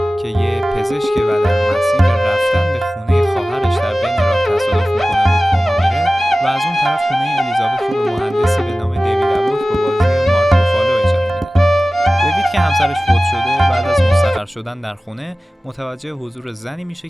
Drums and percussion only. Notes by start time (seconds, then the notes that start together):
0.35 tabla tin, tabla ge
0.63 tabla na
0.90 tabla te
1.04 tabla te
1.18 tabla ke
1.32 tabla te
1.45 tabla na, tabla ge
1.71 tabla te
1.99 tabla na, tabla ge
2.54 tabla tin, tabla ge
2.82 tabla na
3.09 tabla tin, tabla ge
3.37 tabla na
3.64 tabla na, tabla ge
4.18 tabla na, tabla ge
4.72 tabla tin, tabla ge
4.99 tabla na
5.12 tabla ke
5.25 tabla na, tabla ge
5.52 tabla ge
5.78 tabla tin, tabla ge
6.06 tabla na
6.32 tabla tin
6.86 tabla na
7.38 tabla tin
7.64 tabla na
7.91 tabla te
8.05 tabla te
8.18 tabla ke
8.30 tabla te
8.44 tabla na, tabla ge
8.70 tabla te
8.83 tabla ge
8.96 tabla tin, tabla ge
9.22 tabla na
9.35 tabla ke
9.47 tabla te
9.61 tabla te
9.74 tabla ke
9.87 tabla te
10.00 tabla na, tabla ge
10.26 tabla ge
10.52 tabla na, tabla ge
11.04 tabla tin, tabla ge
11.30 tabla na
11.42 tabla ke
11.55 tabla tin, tabla ge
12.06 tabla na, tabla ge
12.57 tabla na, tabla ge
13.09 tabla tin, tabla ge
13.34 tabla na
13.60 tabla na, tabla ge
13.86 tabla te
13.98 tabla ge
14.11 tabla tin, tabla ge